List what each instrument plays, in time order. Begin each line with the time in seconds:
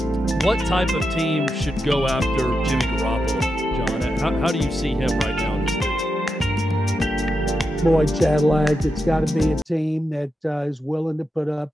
Already playing: analog synth bass A1, string machine E3 G3 C4 G4, synth keys G3 A3 C4 E4 A4
0.24 synth keys E3 G3 C4
0.28 synth keys E4 A5, cabasa
0.40 clean electric guitar A4, finger snap, kick, cabasa
0.59 clean electric guitar A#4, cabasa
0.88 clean electric guitar C5, cabasa
1.00 clean electric guitar E5, kick, cabasa
1.19 cabasa
1.48 finger snap, cabasa
1.60 analog synth bass E1, kick, cabasa
1.76 high conga, cabasa
1.90 clean electric guitar D5, low conga
2.08 cabasa
2.19 analog synth bass A1, synth keys G3 A3 C4 E4 A4, clean electric guitar C5, kick, high conga, cabasa
2.38 cabasa
2.64 synth keys E3 G3 C4
2.68 synth keys E4 A5, cabasa
2.80 clean electric guitar A#4, finger snap, kick, cabasa
2.98 cabasa
3.28 cabasa
3.40 clean electric guitar A4, kick, cabasa
3.58 cabasa
3.71 analog synth bass E1
3.86 synth keys G3 A3 C4 E4 A4, finger snap, cabasa
4.00 analog synth bass G1, kick, cabasa
4.17 high conga, cabasa
4.29 analog synth bass A1, synth keys G3 A3 C4 E4 A4
4.46 low conga, cabasa
4.59 analog synth bass G1, string machine F3 G3 A#3 D4, synth keys G3 A#3 D4 F4 A4, kick, high conga, cabasa
4.78 cabasa
5.05 synth keys G3 A#3 D4, cabasa
5.10 synth keys F4 A5
5.20 clean electric guitar F4, finger snap, kick, cabasa
5.38 clean electric guitar A4, cabasa
5.68 clean electric guitar A#4, cabasa
5.80 clean electric guitar C5, kick, cabasa
5.99 cabasa
6.28 finger snap, cabasa
6.40 analog synth bass G2, clean electric guitar A#4, kick, cabasa
6.57 high conga, cabasa
6.70 low conga
6.88 cabasa
6.99 analog synth bass G1, synth keys G3 A#3 D4 F4 A4, clean electric guitar G4, kick, high conga, cabasa
7.18 cabasa
7.44 synth keys G3 A#3 D4, cabasa
7.49 synth keys F4 A4
7.60 finger snap, kick, cabasa
7.78 cabasa
8.08 cabasa
8.20 kick, cabasa
8.38 cabasa
8.49 analog synth bass D1
8.67 finger snap, cabasa
8.80 analog synth bass F1, kick, cabasa
8.97 high conga, cabasa
9.10 analog synth bass G1
9.27 low conga, cabasa
9.39 analog synth bass A1, synth keys G3 A3 C4 E4 A4, kick, high conga, cabasa
9.58 cabasa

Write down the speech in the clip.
What type of team should go after Jimmy Garoppolo, John? How, how do you see him right now in this league? Boy, Chadlack, it's got to be a team that uh, is willing to put up